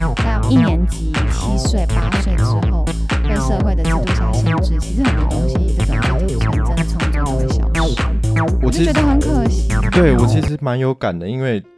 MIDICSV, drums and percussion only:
0, 0, Header, 1, 2, 480
1, 0, Start_track
1, 0, Key_signature, 0, "minor"
1, 0, Tempo, 487805
1, 664, Time_signature, 4, 2, 24, 8
1, 10314, End_track
2, 0, Start_track
2, 0, Title_t, "Drums"
2, 181, Note_on_c, 9, 39, 118
2, 184, Note_on_c, 9, 36, 114
2, 280, Note_off_c, 9, 39, 0
2, 283, Note_off_c, 9, 36, 0
2, 424, Note_on_c, 9, 46, 101
2, 523, Note_off_c, 9, 46, 0
2, 664, Note_on_c, 9, 36, 127
2, 763, Note_off_c, 9, 36, 0
2, 904, Note_on_c, 9, 46, 109
2, 1002, Note_off_c, 9, 46, 0
2, 1141, Note_on_c, 9, 39, 123
2, 1144, Note_on_c, 9, 36, 118
2, 1240, Note_off_c, 9, 39, 0
2, 1242, Note_off_c, 9, 36, 0
2, 1267, Note_on_c, 9, 39, 37
2, 1365, Note_off_c, 9, 39, 0
2, 1384, Note_on_c, 9, 46, 106
2, 1482, Note_off_c, 9, 46, 0
2, 1624, Note_on_c, 9, 36, 119
2, 1722, Note_off_c, 9, 36, 0
2, 1749, Note_on_c, 9, 46, 60
2, 1847, Note_off_c, 9, 46, 0
2, 1864, Note_on_c, 9, 46, 108
2, 1963, Note_off_c, 9, 46, 0
2, 2102, Note_on_c, 9, 39, 121
2, 2104, Note_on_c, 9, 36, 120
2, 2200, Note_off_c, 9, 39, 0
2, 2202, Note_off_c, 9, 36, 0
2, 2345, Note_on_c, 9, 46, 104
2, 2443, Note_off_c, 9, 46, 0
2, 2584, Note_on_c, 9, 36, 127
2, 2682, Note_off_c, 9, 36, 0
2, 2824, Note_on_c, 9, 46, 114
2, 2923, Note_off_c, 9, 46, 0
2, 3062, Note_on_c, 9, 39, 121
2, 3064, Note_on_c, 9, 36, 126
2, 3160, Note_off_c, 9, 39, 0
2, 3162, Note_off_c, 9, 36, 0
2, 3304, Note_on_c, 9, 46, 105
2, 3403, Note_off_c, 9, 46, 0
2, 3544, Note_on_c, 9, 36, 123
2, 3642, Note_off_c, 9, 36, 0
2, 3784, Note_on_c, 9, 46, 109
2, 3883, Note_off_c, 9, 46, 0
2, 4022, Note_on_c, 9, 39, 119
2, 4024, Note_on_c, 9, 36, 122
2, 4120, Note_off_c, 9, 39, 0
2, 4122, Note_off_c, 9, 36, 0
2, 4265, Note_on_c, 9, 46, 103
2, 4363, Note_off_c, 9, 46, 0
2, 4504, Note_on_c, 9, 36, 124
2, 4603, Note_off_c, 9, 36, 0
2, 4744, Note_on_c, 9, 46, 111
2, 4843, Note_off_c, 9, 46, 0
2, 4982, Note_on_c, 9, 39, 115
2, 4984, Note_on_c, 9, 36, 124
2, 5080, Note_off_c, 9, 39, 0
2, 5083, Note_off_c, 9, 36, 0
2, 5107, Note_on_c, 9, 39, 34
2, 5205, Note_off_c, 9, 39, 0
2, 5225, Note_on_c, 9, 46, 108
2, 5323, Note_off_c, 9, 46, 0
2, 5464, Note_on_c, 9, 36, 118
2, 5563, Note_off_c, 9, 36, 0
2, 5590, Note_on_c, 9, 46, 63
2, 5688, Note_off_c, 9, 46, 0
2, 5705, Note_on_c, 9, 46, 107
2, 5803, Note_off_c, 9, 46, 0
2, 5942, Note_on_c, 9, 39, 111
2, 5944, Note_on_c, 9, 36, 116
2, 6040, Note_off_c, 9, 39, 0
2, 6042, Note_off_c, 9, 36, 0
2, 6184, Note_on_c, 9, 46, 106
2, 6282, Note_off_c, 9, 46, 0
2, 6424, Note_on_c, 9, 36, 120
2, 6430, Note_on_c, 9, 82, 40
2, 6522, Note_off_c, 9, 36, 0
2, 6528, Note_off_c, 9, 82, 0
2, 6664, Note_on_c, 9, 46, 104
2, 6669, Note_on_c, 9, 82, 73
2, 6762, Note_off_c, 9, 46, 0
2, 6767, Note_off_c, 9, 82, 0
2, 6794, Note_on_c, 9, 82, 33
2, 6892, Note_off_c, 9, 82, 0
2, 6902, Note_on_c, 9, 39, 115
2, 6904, Note_on_c, 9, 36, 122
2, 6909, Note_on_c, 9, 82, 43
2, 7000, Note_off_c, 9, 39, 0
2, 7002, Note_off_c, 9, 36, 0
2, 7008, Note_off_c, 9, 82, 0
2, 7144, Note_on_c, 9, 46, 104
2, 7149, Note_on_c, 9, 82, 77
2, 7242, Note_off_c, 9, 46, 0
2, 7247, Note_off_c, 9, 82, 0
2, 7274, Note_on_c, 9, 82, 33
2, 7372, Note_off_c, 9, 82, 0
2, 7384, Note_on_c, 9, 36, 119
2, 7389, Note_on_c, 9, 82, 42
2, 7482, Note_off_c, 9, 36, 0
2, 7487, Note_off_c, 9, 82, 0
2, 7623, Note_on_c, 9, 46, 109
2, 7628, Note_on_c, 9, 82, 76
2, 7722, Note_off_c, 9, 46, 0
2, 7727, Note_off_c, 9, 82, 0
2, 7754, Note_on_c, 9, 82, 32
2, 7852, Note_off_c, 9, 82, 0
2, 7860, Note_on_c, 9, 39, 111
2, 7864, Note_on_c, 9, 36, 116
2, 7868, Note_on_c, 9, 82, 43
2, 7959, Note_off_c, 9, 39, 0
2, 7962, Note_off_c, 9, 36, 0
2, 7966, Note_off_c, 9, 82, 0
2, 8103, Note_on_c, 9, 46, 103
2, 8108, Note_on_c, 9, 82, 73
2, 8201, Note_off_c, 9, 46, 0
2, 8207, Note_off_c, 9, 82, 0
2, 8233, Note_on_c, 9, 82, 32
2, 8331, Note_off_c, 9, 82, 0
2, 8344, Note_on_c, 9, 36, 117
2, 8348, Note_on_c, 9, 82, 45
2, 8442, Note_off_c, 9, 36, 0
2, 8446, Note_off_c, 9, 82, 0
2, 8583, Note_on_c, 9, 46, 103
2, 8588, Note_on_c, 9, 82, 78
2, 8682, Note_off_c, 9, 46, 0
2, 8687, Note_off_c, 9, 82, 0
2, 8713, Note_on_c, 9, 82, 34
2, 8812, Note_off_c, 9, 82, 0
2, 8821, Note_on_c, 9, 39, 119
2, 8824, Note_on_c, 9, 36, 112
2, 8828, Note_on_c, 9, 82, 46
2, 8919, Note_off_c, 9, 39, 0
2, 8922, Note_off_c, 9, 36, 0
2, 8927, Note_off_c, 9, 82, 0
2, 8946, Note_on_c, 9, 39, 34
2, 9044, Note_off_c, 9, 39, 0
2, 9064, Note_on_c, 9, 46, 102
2, 9069, Note_on_c, 9, 82, 76
2, 9162, Note_off_c, 9, 46, 0
2, 9167, Note_off_c, 9, 82, 0
2, 9194, Note_on_c, 9, 82, 34
2, 9292, Note_off_c, 9, 82, 0
2, 9304, Note_on_c, 9, 36, 115
2, 9308, Note_on_c, 9, 82, 44
2, 9402, Note_off_c, 9, 36, 0
2, 9406, Note_off_c, 9, 82, 0
2, 9428, Note_on_c, 9, 46, 57
2, 9527, Note_off_c, 9, 46, 0
2, 9544, Note_on_c, 9, 46, 105
2, 9549, Note_on_c, 9, 82, 78
2, 9642, Note_off_c, 9, 46, 0
2, 9647, Note_off_c, 9, 82, 0
2, 9674, Note_on_c, 9, 82, 34
2, 9772, Note_off_c, 9, 82, 0
2, 9781, Note_on_c, 9, 39, 115
2, 9784, Note_on_c, 9, 36, 114
2, 9789, Note_on_c, 9, 82, 43
2, 9880, Note_off_c, 9, 39, 0
2, 9882, Note_off_c, 9, 36, 0
2, 9887, Note_off_c, 9, 82, 0
2, 10023, Note_on_c, 9, 46, 101
2, 10028, Note_on_c, 9, 82, 75
2, 10122, Note_off_c, 9, 46, 0
2, 10127, Note_off_c, 9, 82, 0
2, 10154, Note_on_c, 9, 82, 34
2, 10252, Note_off_c, 9, 82, 0
2, 10264, Note_on_c, 9, 36, 117
2, 10269, Note_on_c, 9, 82, 46
2, 10314, Note_off_c, 9, 36, 0
2, 10314, Note_off_c, 9, 82, 0
2, 10314, End_track
0, 0, End_of_file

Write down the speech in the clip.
到一年级、七岁、八岁之后，被社会的制度下限制，其实很多东西，这种最纯真的创作都会消失。我就觉得很可惜。嗯对我其实蛮有感的，因为